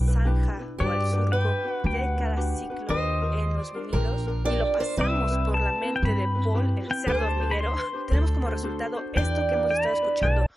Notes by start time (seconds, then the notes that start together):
Already playing: B1 G5
0.07 D4 E4 B4
0.25 D4 E4 G4 B4
0.59 D4 E4 B4
0.78 G2 D4 F#4 G4 B4 D5
1.13 D4 F#4 G4 B4
1.32 B4 G5
1.64 D4 F#4 B4
1.72 F#5
1.84 D2 D4 F#4 G4 B4 G5
1.98 F#5
2.17 D4 F#4 B4
2.37 D4 F#4 G4 B4
2.70 D4 F#4 B4
2.88 D#2 D4 F4 G4 A#4 C5 D#5
3.21 F4 G4 A#4
3.56 D5
3.75 D4 F4 A#4
3.93 A#1 D4 F4 G4 A#4
4.26 D4 F4 A#4
4.45 D4 F4 G4 A#4 D5
4.78 D4 F4 A#4 C5
4.97 C2 C4 E4 G4 B4 E5
5.31 C4 E4 G4 B4
5.54 A5
5.82 C4 E4 B4
5.96 G5
6.02 G2 C4 E4 G4 B4 B5
6.35 C4 E4 B4
6.54 C4 E4 G4 B4
6.87 C4 E4 B4 G5
7.06 D2 D4 G4 A4 C5 G#5
7.27 A5
7.40 D4 G4 A4 C5
7.51 B5
7.60 C6
7.80 B4
7.93 D4 G4 C5
8.11 D2 D4 F#4 A4 C5
8.46 D4 F#4 C5
8.63 D4 F#4 A4 C5
8.96 D4 F#4 C5
9.16 E2 D4 E4 G4 B4 D5 G5
9.51 D4 E4 G4 B4
9.70 B5
10.02 D4 E4 B4
10.22 B1 D4 E4 G4 B4 A5